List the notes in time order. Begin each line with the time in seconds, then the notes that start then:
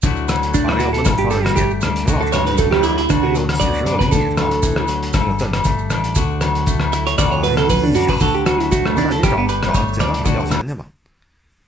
0.02 D2 D3 F#3 A3 E4 F#4, kick, closed hi-hat, maracas
0.16 maracas
0.28 F#3, cross-stick, closed hi-hat, low agogo, maracas
0.43 closed hi-hat, maracas
0.54 A3 D4, kick, closed hi-hat, maracas
0.68 E4, cross-stick, low agogo
0.79 E4 F#4, closed hi-hat, maracas
0.93 A4, closed hi-hat
1.05 G1 G2 A4, muted clean electric guitar stroke, kick, cross-stick, closed hi-hat, low agogo, maracas
1.19 G4
1.30 G3 A4, closed hi-hat, maracas
1.44 F#4, cross-stick, closed hi-hat, low agogo
1.56 G1 A3 G4, kick, closed hi-hat, maracas
1.70 maracas
1.81 D2 D4, cross-stick, closed hi-hat, low agogo, maracas
1.96 closed hi-hat, maracas
2.08 D2 D3 F#4, kick, closed hi-hat, maracas
2.21 A4, maracas
2.32 F#3 C#5, cross-stick, closed hi-hat, low agogo, maracas
2.46 B4, closed hi-hat, maracas
2.58 A3 A4, kick, closed hi-hat, maracas
2.71 G4, cross-stick, low agogo
2.83 E4, closed hi-hat, maracas
2.98 E4, closed hi-hat
3.09 D2 D3 D4 F#4, kick, cross-stick, closed hi-hat, low agogo, maracas
3.23 F#4
3.35 F#3, closed hi-hat, maracas
3.49 cross-stick, closed hi-hat, low agogo
3.60 D2 B3 D5, kick, closed hi-hat, maracas
3.75 maracas
3.86 F#2 D4, closed hi-hat, low agogo, maracas
3.99 B4, kick, closed hi-hat, maracas
4.11 D2 D3 A4, muted clean electric guitar stroke, kick, closed hi-hat, maracas
4.37 F#3, cross-stick, closed hi-hat, low agogo, maracas
4.51 closed hi-hat, maracas
4.63 E3, kick, closed hi-hat, maracas
4.76 cross-stick, low agogo
4.87 F#3, closed hi-hat, maracas
5.03 closed hi-hat
5.13 G1 G2 A4, kick, cross-stick, closed hi-hat, low agogo, maracas
5.39 G3, closed hi-hat, maracas
5.53 cross-stick, closed hi-hat, low agogo
5.64 G1 A3, kick, closed hi-hat, maracas
5.78 maracas
5.90 A1 D4, cross-stick, closed hi-hat, low agogo, maracas
6.04 closed hi-hat, maracas
6.15 D2 D3 F#4, kick, closed hi-hat, maracas
6.41 F#3, cross-stick, closed hi-hat, low agogo, maracas
6.55 closed hi-hat, maracas
6.66 A3, kick, closed hi-hat, maracas
6.80 cross-stick, low agogo, maracas
6.93 E4, muted clean electric guitar stroke, closed hi-hat, maracas
7.06 C#5, closed hi-hat, maracas
7.18 D2 D3 F#4 D5, kick, cross-stick, closed hi-hat, low agogo, maracas
7.32 C#5, maracas
7.43 F#3 B4, closed hi-hat, maracas
7.57 A4, cross-stick, closed hi-hat, low agogo, maracas
7.69 D2 C#4 B4, kick, closed hi-hat, maracas
7.84 D4
7.94 F#2 D4 F#4, closed hi-hat, low agogo, maracas
8.08 B4, kick, closed hi-hat
8.20 D2 D3 F#4 A4, kick, closed hi-hat, low conga, maracas
8.34 G4, maracas
8.46 F#3 F#4, cross-stick, closed hi-hat, high conga, low agogo, maracas
8.60 E4, closed hi-hat, maracas
8.72 A3 F#4, kick, closed hi-hat, high conga, maracas
8.86 A3, cross-stick, low agogo
8.97 D4 E4, closed hi-hat, low conga, maracas
9.11 A4, closed hi-hat
9.23 G1 D4 G4, muted clean electric guitar stroke, kick, cross-stick, closed hi-hat, low agogo, maracas
9.38 B3
9.49 G3 B4, closed hi-hat, maracas
9.62 cross-stick, closed hi-hat, high conga, low agogo
9.74 G1 A3 C#5, kick, closed hi-hat, maracas
9.88 maracas
10.00 D2 D4 D5, cross-stick, closed hi-hat, low conga, low agogo, maracas
10.14 closed hi-hat, maracas
10.25 D2 D3 F#4, kick, closed hi-hat, low conga, maracas
10.40 maracas
10.50 F#3, cross-stick, closed hi-hat, high conga, low agogo, maracas